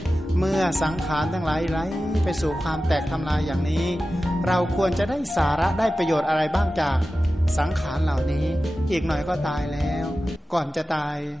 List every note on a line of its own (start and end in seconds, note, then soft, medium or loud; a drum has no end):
0.00 3.26 D#3 medium
0.04 0.15 D#2 medium
0.04 0.43 G#3 medium
0.04 3.28 G#3 medium
0.04 0.43 C#4 medium
0.04 3.27 C#4 medium
0.04 0.43 D#4 medium
0.04 0.44 F4 medium
0.04 6.52 F4 medium
0.04 0.44 A#4 medium
0.04 kick loud
0.04 closed hi-hat medium
0.29 0.40 D#2 medium
0.29 closed hi-hat medium
0.40 0.58 C#2 loud
0.51 0.90 G#3 medium
0.51 0.90 C#4 medium
0.51 0.90 D#4 medium
0.51 0.90 F4 medium
0.51 0.90 A#4 medium
0.51 0.75 G#5 medium
0.51 snare loud
0.51 closed hi-hat medium
0.75 0.98 A#5 loud
0.75 kick medium
0.75 snare soft
0.75 closed hi-hat medium
0.86 0.96 D#3 medium
0.98 1.17 D#3 medium
0.98 1.36 G#3 medium
0.98 1.36 C#4 medium
0.98 1.37 D#4 medium
0.98 1.37 F4 medium
0.98 1.37 A#4 medium
0.98 1.22 F#5 medium
0.98 kick loud
0.98 closed hi-hat medium
1.22 1.40 G#2 loud
1.22 1.45 G#5 medium
1.22 snare soft
1.22 closed hi-hat medium
1.45 1.54 A#1 medium
1.45 1.83 G#3 medium
1.45 1.83 C#4 medium
1.45 1.83 D#4 medium
1.45 1.83 F4 medium
1.45 1.83 A#4 medium
1.45 closed hi-hat medium
1.68 1.95 D#3 medium
1.68 kick loud
1.68 closed hi-hat medium
1.91 2.29 G#3 medium
1.91 2.29 C#4 medium
1.91 2.29 D#4 medium
1.91 2.30 F4 medium
1.91 2.30 G4 loud
1.91 closed hi-hat medium
2.03 muted fretless electric bass stroke soft
2.14 2.23 D#2 medium
2.14 snare loud
2.14 closed hi-hat medium
2.24 2.26 G5 medium
2.28 2.50 G#5 medium
2.38 2.56 C#2 medium
2.38 2.76 G#3 medium
2.38 2.76 C#4 medium
2.38 2.76 D#4 medium
2.38 2.76 F4 medium
2.38 2.77 C5 medium
2.38 kick medium
2.38 closed hi-hat medium
2.51 2.73 A#5 medium
2.61 kick loud
2.61 closed hi-hat medium
2.72 2.96 F#5 medium
2.72 muted fretless electric bass stroke soft
2.83 2.93 D#2 loud
2.83 3.22 G#3 medium
2.83 3.23 C#4 medium
2.83 3.23 D#4 medium
2.83 3.23 F4 medium
2.83 3.23 C5 medium
2.83 closed hi-hat medium
2.97 3.19 G#5 medium
3.07 3.16 C3 medium
3.07 kick medium
3.07 snare soft
3.07 closed hi-hat medium
3.19 muted fretless electric bass stroke soft
3.29 3.40 F2 medium
3.29 6.51 D#3 medium
3.29 6.52 G3 medium
3.29 3.69 G3 medium
3.29 6.51 A#3 medium
3.29 3.69 C4 medium
3.29 3.69 D#4 medium
3.29 3.69 F4 medium
3.29 3.69 A#4 loud
3.29 kick loud
3.29 closed hi-hat medium
3.53 3.65 F2 loud
3.53 closed hi-hat medium
3.65 3.83 D#2 loud
3.76 4.14 G3 loud
3.76 4.15 C4 medium
3.76 4.15 D#4 medium
3.76 4.15 F4 medium
3.76 4.15 A#4 loud
3.76 snare loud
3.76 closed hi-hat medium
4.00 4.23 G#5 medium
4.00 kick medium
4.00 snare soft
4.00 closed hi-hat medium
4.12 4.21 F3 medium
4.22 4.41 F3 medium
4.22 4.61 G3 medium
4.22 4.61 C4 medium
4.22 4.61 D#4 medium
4.22 4.61 F4 medium
4.22 4.61 A#4 medium
4.22 4.47 A#5 loud
4.22 kick loud
4.22 closed hi-hat medium
4.46 4.64 A#2 loud
4.46 4.69 F#5 medium
4.46 closed hi-hat medium
4.68 4.78 C2 loud
4.68 4.92 G3 medium
4.68 4.91 C4 medium
4.68 4.91 D#4 medium
4.68 4.91 F4 medium
4.68 4.92 A#4 medium
4.68 4.84 F5 medium
4.68 closed hi-hat medium
4.92 5.01 F2 medium
4.92 5.00 C4 medium
4.92 5.00 D#4 medium
4.92 5.00 F4 loud
4.92 kick loud
4.92 snare medium
5.28 5.39 F5 medium
5.39 5.48 F2 medium
5.39 5.46 C4 loud
5.39 5.46 D#4 loud
5.39 5.47 F4 loud
5.39 5.50 G5 medium
5.39 kick loud
5.39 snare medium
5.51 5.62 A5 medium
5.61 5.71 F2 medium
5.61 5.69 C4 loud
5.61 5.69 D#4 loud
5.61 5.69 F4 loud
5.61 5.74 A#5 loud
5.61 kick loud
5.61 snare medium
5.75 5.86 D#5 medium
5.83 6.08 F5 loud
5.83 5.96 G5 medium
5.98 6.09 A#5 loud
6.07 6.29 G5 loud
6.07 6.23 A5 medium
6.30 6.53 G5 loud
6.54 6.64 D#2 medium
6.54 6.65 G3 medium
6.54 6.65 D4 medium
6.54 6.65 D#4 medium
6.54 6.65 F4 medium
6.54 6.65 A#4 medium
6.54 7.50 F5 loud
6.54 kick loud
6.54 closed hi-hat medium
6.67 7.05 G3 medium
6.67 7.05 D4 medium
6.67 7.05 D#4 medium
6.67 7.05 F4 medium
6.67 7.05 A4 medium
6.78 muted fretless electric bass stroke soft
6.78 closed hi-hat medium
6.91 6.99 D#2 medium
7.01 snare loud
7.01 closed hi-hat medium
7.12 7.32 D#2 medium
7.12 7.70 G3 medium
7.12 7.71 D4 medium
7.12 7.71 D#4 medium
7.12 7.70 F4 medium
7.12 7.71 A#4 medium
7.25 kick medium
7.25 closed hi-hat medium
7.37 7.64 D#2 medium
7.47 7.69 D#5 medium
7.47 kick loud
7.47 closed hi-hat medium
7.71 7.80 D2 medium
7.71 8.19 D#5 medium
7.71 kick medium
7.71 closed hi-hat medium
7.83 8.12 G3 medium
7.83 8.12 D4 medium
7.83 8.12 D#4 medium
7.83 8.12 F4 medium
7.83 8.12 C5 medium
7.83 muted fretless electric bass stroke soft
7.95 8.18 D#2 medium
7.95 snare soft
7.95 closed hi-hat soft
8.17 8.45 D2 medium
8.17 8.28 A3 medium
8.17 8.28 C4 medium
8.17 8.28 D4 medium
8.17 8.28 F4 medium
8.17 8.40 C5 medium
8.17 8.28 C5 medium
8.17 kick loud
8.17 closed hi-hat medium
8.29 8.68 A3 medium
8.29 8.68 C4 medium
8.29 8.68 D4 medium
8.29 8.68 F4 medium
8.29 8.68 D5 medium
8.41 8.66 C5 medium
8.41 closed hi-hat medium
8.54 8.63 D2 medium
8.63 9.12 A4 medium
8.63 snare loud
8.63 closed hi-hat medium
8.76 8.86 D2 medium
8.76 9.34 A3 medium
8.76 9.34 C4 medium
8.76 9.34 D4 medium
8.76 9.34 F4 medium
8.76 9.34 A4 medium
8.87 closed hi-hat medium
9.01 9.18 C2 medium
9.10 9.28 C5 medium
9.10 kick loud
9.10 closed hi-hat medium
9.26 9.34 D#5 medium
9.33 9.44 D3 medium
9.33 9.77 D5 medium
9.33 closed hi-hat medium
9.45 9.75 A3 medium
9.45 9.75 C4 medium
9.45 9.75 D4 medium
9.45 9.75 F4 medium
9.45 9.75 A4 medium
9.57 9.67 A1 medium
9.57 kick medium
9.57 closed hi-hat medium
9.70 muted fretless electric bass stroke soft
9.80 9.90 B1 medium
9.80 9.91 F3 medium
9.80 9.91 B3 medium
9.80 9.91 C#4 medium
9.80 9.91 D#4 medium
9.80 9.91 A#4 medium
9.80 10.36 F5 medium
9.80 kick loud
9.80 closed hi-hat medium
9.92 10.31 F3 medium
9.92 10.31 B3 medium
9.92 10.31 C#4 medium
9.92 10.31 D#4 medium
9.92 10.31 G#4 medium
10.04 muted fretless electric bass stroke soft
10.04 snare soft
10.04 closed hi-hat medium
10.16 10.25 B1 medium
10.27 snare loud
10.27 closed hi-hat medium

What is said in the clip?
เมื่อสังขารทั้งหลายไหลไปสู่ความแตกทำลายอย่างนี้เราควรจะได้สาระได้ประโยชน์อะไรบ้างจากสังขารเหล่านี้อีกหน่อยก็ตายแล้วก่อนจะตาย